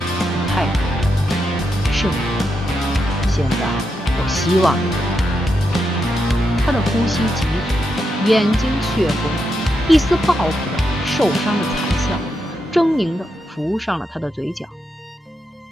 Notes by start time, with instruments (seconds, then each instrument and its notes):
Already playing: picked electric bass F2, overdriven electric guitar F3, tonewheel organ D4 G4 B4 G5
0.07 closed hi-hat
0.20 snare, closed hi-hat
0.46 picked electric bass G1, overdriven electric guitar G2, closed hi-hat
0.74 picked electric bass F1, overdriven electric guitar F2, tonewheel organ D4 G4 B4 G5, kick, closed hi-hat
1.02 picked electric bass G1, overdriven electric guitar G2, kick, closed hi-hat
1.17 closed hi-hat
1.29 picked electric bass F2, overdriven electric guitar F3, snare, closed hi-hat
1.57 picked electric bass G1, overdriven electric guitar G2, closed hi-hat
1.72 closed hi-hat
1.85 picked electric bass D2, overdriven electric guitar D3, kick, closed hi-hat
2.12 picked electric bass A#1, overdriven electric guitar A#2, closed hi-hat
2.40 picked electric bass G1, overdriven electric guitar G2, snare, closed hi-hat
2.68 picked electric bass C#2, overdriven electric guitar C#3, closed hi-hat
2.81 closed hi-hat
2.95 picked electric bass G1, overdriven electric guitar G2, tonewheel organ D4 G4 B4 G5, kick, closed hi-hat
3.09 snare
3.23 picked electric bass G1, overdriven electric guitar G2, kick, closed hi-hat
3.51 picked electric bass A#1, overdriven electric guitar A#2, snare, closed hi-hat
3.79 muted picked electric bass stroke, muted distorted electric guitar stroke, muted overdriven electric guitar stroke, closed hi-hat
4.07 picked electric bass C2, overdriven electric guitar C3, kick, closed hi-hat
4.35 picked electric bass F2, overdriven electric guitar F3, closed hi-hat
4.49 closed hi-hat
4.64 snare, closed hi-hat
4.90 picked electric bass G1, overdriven electric guitar G2, closed hi-hat
5.18 picked electric bass F1, overdriven electric guitar F2, tonewheel organ D4 G4 B4 G5, kick, closed hi-hat
5.47 picked electric bass G1, overdriven electric guitar G2, kick, closed hi-hat
5.61 closed hi-hat
5.74 picked electric bass F2, overdriven electric guitar F3, snare, closed hi-hat
6.02 picked electric bass A#1, overdriven electric guitar A#2, closed hi-hat
6.17 closed hi-hat
6.30 kick, closed hi-hat
6.58 picked electric bass G1, overdriven electric guitar G2, kick, closed hi-hat
6.86 snare, closed hi-hat
7.14 picked electric bass F1, overdriven electric guitar F2, closed hi-hat
7.28 closed hi-hat
7.41 picked electric bass G1, distorted electric guitar G2 D3 G4, overdriven electric guitar G3 B3 D4 B4, tonewheel organ D4 G4 B4 G5, kick, closed hi-hat
7.69 picked electric bass G1, kick, closed hi-hat
7.83 overdriven electric guitar B3 D4 B4, closed hi-hat
7.97 overdriven electric guitar G3 B3 D4 B4, snare, closed hi-hat
8.25 overdriven electric guitar G3 B3 D4 B4, closed hi-hat
8.39 muted overdriven electric guitar stroke
8.53 picked electric bass A1, overdriven electric guitar A2 A3 C4 F4 C5, distorted electric guitar F3, tonewheel organ F4 A4 F5, kick, closed hi-hat
8.57 tonewheel organ C4
8.66 overdriven electric guitar C4 F4 C5
8.80 overdriven electric guitar A3 C4 F4 C5, closed hi-hat
8.96 muted overdriven electric guitar stroke
9.09 overdriven electric guitar A2 A3 C4 F4 C5, snare, closed hi-hat
9.22 overdriven electric guitar C4 F4 C5
9.38 closed hi-hat
9.49 overdriven electric guitar C4 F4 C5, closed hi-hat
9.64 picked electric bass C2, overdriven electric guitar C3 E3 G3 C4 E4 C5, tonewheel organ C4 E4 E5, kick, closed hi-hat
9.68 tonewheel organ G4
9.94 picked electric bass C2, kick, closed hi-hat
10.07 overdriven electric guitar G3 C4 E4 C5
10.20 overdriven electric guitar C3 E3 G3 C4 E4 C5, snare, closed hi-hat
10.48 overdriven electric guitar G3 C4 E4 C5, closed hi-hat
10.64 muted overdriven electric guitar stroke
10.77 picked electric bass G1, distorted electric guitar G2 D3, overdriven electric guitar G3 B3 D4 B4, tonewheel organ B3 D4 G4 D5, kick, closed hi-hat
10.91 overdriven electric guitar B3 D4 B4
11.04 overdriven electric guitar G3 B3 D4 B4, closed hi-hat
11.20 muted overdriven electric guitar stroke, closed hi-hat
11.33 overdriven electric guitar G3 B3 D4 B4, snare, closed hi-hat
11.47 overdriven electric guitar B3 D4 B4
11.63 closed hi-hat
11.74 overdriven electric guitar B3 D4 B4, closed hi-hat
11.89 picked electric bass G1, distorted electric guitar G2 D3, overdriven electric guitar G3 B3 D4 B4, tonewheel organ B3 D4 G4 D5, kick, snare